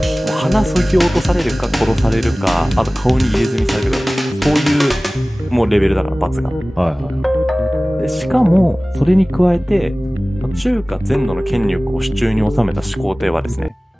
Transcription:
0.00 0.40 D#3 medium
0.00 0.36 D#5 medium
0.00 kick medium
0.00 open hi-hat medium
0.17 ride soft
0.27 ride medium
0.41 0.64 C3 loud
0.52 0.65 G1 medium
0.52 ride medium
0.66 0.74 G1 soft
0.66 0.75 D#3 medium
0.76 1.20 G1 medium
0.76 0.85 A#2 loud
0.76 ride medium
0.90 ride soft
1.00 snare loud
1.00 ride medium
1.14 1.21 C3 medium
1.14 snare soft
1.25 2.17 G1 loud
1.25 1.38 G2 medium
1.25 kick loud
1.25 ride medium
1.39 snare soft
1.49 1.58 C3 medium
1.49 ride medium
1.63 ride soft
1.74 1.82 F2 medium
1.74 snare loud
1.74 ride medium
1.88 2.35 C3 medium
1.98 kick medium
1.98 ride medium
2.12 ride soft
2.23 2.32 D2 medium
2.23 ride medium
2.37 2.59 G2 loud
2.47 3.39 G1 medium
2.47 snare loud
2.47 ride medium
2.61 2.70 C3 medium
2.71 2.80 F2 loud
2.71 kick medium
2.71 ride medium
2.85 ride soft
2.96 ride medium
3.10 3.16 G2 medium
3.10 kick loud
3.20 3.33 G2 medium
3.20 kick loud
3.20 ride medium
3.34 3.56 G4 medium
3.34 snare soft
3.45 3.53 C3 medium
3.45 ride medium
3.58 kick loud
3.69 3.77 F2 medium
3.69 snare loud
3.69 ride medium
3.83 4.30 C3 medium
3.83 kick loud
3.93 snare loud
3.93 ride medium
4.07 snare loud
4.07 ride medium
4.18 snare loud
4.18 ride medium
4.32 4.55 G2 loud
4.42 4.51 F1 medium
4.42 snare loud
4.42 ride medium
4.56 4.66 C3 medium
4.56 snare loud
4.56 ride medium
4.66 4.75 F2 loud
4.66 snare loud
4.66 ride medium
4.80 snare loud
4.80 ride medium
4.90 5.00 D1 loud
4.90 snare loud
4.90 ride medium
5.05 5.11 G2 medium
5.05 snare loud
5.05 ride medium
5.15 9.03 C2 medium
5.15 5.28 C3 medium
5.15 sub drop medium
5.40 5.48 D#3 medium
5.64 5.72 A#2 medium
5.78 6.25 D#3 medium
6.26 6.49 C3 medium
6.51 6.60 D#3 medium
6.61 6.70 A#2 medium
7.00 7.06 C3 medium
7.10 7.23 C3 medium
7.24 7.46 C5 medium
7.34 7.43 D#3 medium
7.49 8.16 D#5 medium
7.59 7.67 A#2 medium
7.73 8.20 D#3 medium
8.21 8.45 C3 loud
8.46 8.56 D#3 medium
8.56 8.65 A#2 loud
8.95 9.01 C3 medium
9.05 12.94 G1 medium
9.05 9.18 G2 medium
9.30 9.38 C3 medium
9.54 9.63 F2 medium
9.68 10.15 C3 medium
10.16 10.40 G2 loud
10.41 10.51 C3 medium
10.51 10.60 F2 medium
10.90 10.96 G2 medium
11.00 11.13 G2 medium
11.14 11.36 G4 medium
11.25 11.33 C3 medium
11.50 11.58 F2 medium
11.64 12.11 C3 medium
12.12 12.22 G2 loud
12.36 12.43 D3 medium
12.47 12.59 D3 medium
12.71 12.80 G2 loud
12.85 12.92 G2 medium
12.96 13.68 C2 medium
12.96 13.08 C3 medium
13.20 13.29 D#3 medium
13.45 13.53 A#2 medium
13.59 13.68 D#3 medium

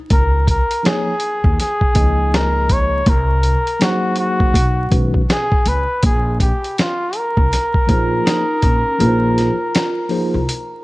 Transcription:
0.10 0.57 C#2 medium
0.10 0.46 A#4 loud
0.10 kick loud
0.10 closed hi-hat medium
0.47 0.88 A#4 medium
0.47 kick medium
0.47 closed hi-hat medium
0.71 closed hi-hat medium
0.83 1.12 F3 medium
0.83 1.13 A#3 medium
0.83 1.13 D#4 medium
0.83 1.13 G#4 medium
0.83 1.60 G#4 loud
0.83 1.13 C#5 medium
0.83 snare loud
0.83 closed hi-hat medium
1.20 closed hi-hat medium
1.44 1.55 D#2 medium
1.44 kick medium
1.60 2.36 G#4 loud
1.60 snare soft
1.60 closed hi-hat medium
1.81 kick medium
1.94 3.03 C#2 medium
1.94 3.00 F3 medium
1.94 3.00 A#3 medium
1.94 3.01 D#4 medium
1.94 3.01 G#4 medium
1.94 3.01 D#5 medium
1.94 kick medium
1.94 closed hi-hat medium
2.34 2.74 A#4 medium
2.34 snare medium
2.34 closed hi-hat medium
2.69 3.11 C#5 loud
2.69 kick medium
2.69 closed hi-hat medium
3.06 3.53 C2 loud
3.06 3.84 A#4 loud
3.06 kick loud
3.06 closed hi-hat medium
3.43 closed hi-hat medium
3.67 closed hi-hat medium
3.79 4.54 F#3 medium
3.79 4.55 A#3 medium
3.79 4.55 D#4 medium
3.79 4.18 F#4 loud
3.79 4.55 G#4 medium
3.79 4.55 C5 medium
3.79 snare loud
3.79 closed hi-hat medium
4.16 closed hi-hat medium
4.20 5.01 F#4 loud
4.40 4.51 D#2 medium
4.40 kick medium
4.54 4.83 B1 medium
4.54 kick medium
4.54 closed hi-hat medium
4.90 5.21 B1 medium
4.90 5.19 D#3 medium
4.90 5.20 G#3 medium
4.90 5.20 C#4 medium
4.90 5.20 F#4 medium
4.90 5.20 B4 medium
4.90 kick medium
4.90 closed hi-hat medium
5.14 kick medium
5.30 5.70 G#4 loud
5.30 snare medium
5.30 closed hi-hat medium
5.52 kick medium
5.66 5.84 C#2 medium
5.66 6.04 B4 medium
5.66 closed hi-hat medium
6.03 6.50 A#1 loud
6.03 6.39 G#4 medium
6.03 kick loud
6.03 closed hi-hat medium
6.40 6.81 G4 medium
6.40 kick medium
6.40 closed hi-hat medium
6.64 closed hi-hat medium
6.78 7.18 F4 medium
6.78 snare loud
6.78 closed hi-hat medium
7.13 10.84 A#4 loud
7.13 closed hi-hat medium
7.37 7.48 C2 medium
7.37 kick medium
7.53 snare soft
7.53 closed hi-hat medium
7.74 kick medium
7.87 8.18 A#1 medium
7.87 8.43 F3 medium
7.87 8.43 A#3 medium
7.87 8.44 D#4 medium
7.87 8.27 F4 medium
7.87 8.44 G#4 medium
7.87 8.44 C5 medium
7.87 kick medium
7.87 closed hi-hat medium
8.26 8.64 D#4 medium
8.26 snare loud
8.26 closed hi-hat medium
8.62 8.81 A#1 medium
8.62 9.01 C#4 medium
8.62 kick medium
8.62 closed hi-hat medium
8.99 9.47 A#1 loud
8.99 9.54 F3 medium
8.99 9.55 A#3 medium
8.99 9.55 D#4 medium
8.99 10.44 F4 medium
8.99 9.55 G#4 medium
8.99 9.08 B4 medium
8.99 closed hi-hat medium
9.07 9.58 C5 medium
9.38 snare soft
9.38 closed hi-hat medium
9.75 snare loud
9.75 closed hi-hat medium
10.09 10.38 F3 medium
10.09 10.38 A#3 medium
10.09 10.39 D#4 medium
10.09 10.39 G#4 medium
10.09 10.39 C5 medium
10.09 open hi-hat soft
10.34 10.45 C2 medium
10.49 closed hi-hat medium

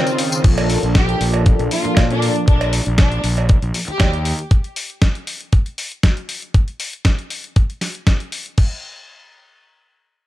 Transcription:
0.00 0.41 C#3 medium
0.00 0.41 D#3 medium
0.00 0.39 C4 loud
0.00 0.41 C4 medium
0.00 0.42 F4 medium
0.00 0.40 C5 medium
0.00 0.40 F5 medium
0.00 0.42 D#6 medium
0.07 closed hi-hat soft
0.07 tambourine soft
0.18 open hi-hat loud
0.32 closed hi-hat soft
0.32 tambourine medium
0.43 0.75 A#1 medium
0.43 1.17 F3 medium
0.43 1.17 A#3 medium
0.43 1.18 D4 medium
0.43 1.18 A4 medium
0.43 kick loud
0.43 closed hi-hat medium
0.43 crash medium
0.58 closed hi-hat soft
0.58 cowbell loud
0.70 open hi-hat loud
0.83 1.14 A#1 medium
0.83 closed hi-hat soft
0.95 1.17 G4 medium
0.95 kick loud
0.95 snare loud
0.95 closed hi-hat medium
1.09 closed hi-hat soft
1.20 1.52 A#1 medium
1.20 1.69 F3 medium
1.20 1.69 A#3 medium
1.20 1.69 D4 medium
1.20 1.69 A4 medium
1.20 open hi-hat loud
1.34 closed hi-hat soft
1.34 cowbell medium
1.46 kick loud
1.46 closed hi-hat medium
1.59 1.67 A#1 medium
1.59 closed hi-hat soft
1.70 2.44 F3 medium
1.70 2.45 A#3 medium
1.70 2.45 D4 medium
1.70 1.93 F4 medium
1.70 2.45 A4 medium
1.70 open hi-hat loud
1.85 muted fingered electric bass stroke soft
1.85 closed hi-hat soft
1.97 2.28 A#2 medium
1.97 kick loud
1.97 snare loud
1.97 closed hi-hat medium
1.97 cowbell loud
2.10 2.31 D4 medium
2.10 closed hi-hat soft
2.22 open hi-hat loud
2.36 closed hi-hat soft
2.48 2.79 A#1 medium
2.48 2.69 D4 medium
2.48 kick loud
2.48 closed hi-hat medium
2.61 closed hi-hat soft
2.61 cowbell medium
2.73 open hi-hat loud
2.86 3.17 A#1 medium
2.86 closed hi-hat soft
2.98 3.20 D4 medium
2.98 kick loud
2.98 snare loud
2.98 closed hi-hat medium
3.12 closed hi-hat soft
3.24 3.55 A#1 medium
3.24 open hi-hat loud
3.38 cowbell medium
3.49 kick loud
3.49 closed hi-hat medium
3.62 3.70 A#1 medium
3.62 closed hi-hat soft
3.74 open hi-hat loud
3.88 4.26 G4 medium
3.88 muted fingered electric bass stroke soft
3.88 closed hi-hat soft
4.00 4.31 D#2 medium
4.00 kick loud
4.00 snare loud
4.00 closed hi-hat medium
4.00 cowbell medium
4.13 closed hi-hat soft
4.25 open hi-hat loud
4.39 closed hi-hat soft
4.51 kick loud
4.51 closed hi-hat medium
4.64 closed hi-hat soft
4.76 open hi-hat loud
4.90 closed hi-hat soft
5.02 kick loud
5.02 snare loud
5.02 closed hi-hat medium
5.15 closed hi-hat soft
5.27 open hi-hat loud
5.41 closed hi-hat soft
5.53 kick loud
5.53 closed hi-hat medium
5.66 closed hi-hat soft
5.78 open hi-hat loud
5.92 closed hi-hat soft
6.03 kick loud
6.03 snare loud
6.03 closed hi-hat medium
6.17 closed hi-hat soft
6.29 open hi-hat loud
6.42 closed hi-hat soft
6.54 kick loud
6.54 closed hi-hat medium
6.68 closed hi-hat soft
6.80 open hi-hat loud
6.93 closed hi-hat soft
7.05 kick loud
7.05 snare loud
7.05 closed hi-hat medium
7.19 closed hi-hat soft
7.30 open hi-hat loud
7.44 closed hi-hat soft
7.56 kick loud
7.56 closed hi-hat medium
7.70 closed hi-hat soft
7.81 snare medium
7.81 open hi-hat loud
7.95 closed hi-hat soft
8.07 kick loud
8.07 snare loud
8.07 closed hi-hat medium
8.20 closed hi-hat soft
8.32 open hi-hat loud
8.46 closed hi-hat soft
8.58 kick loud
8.58 crash medium

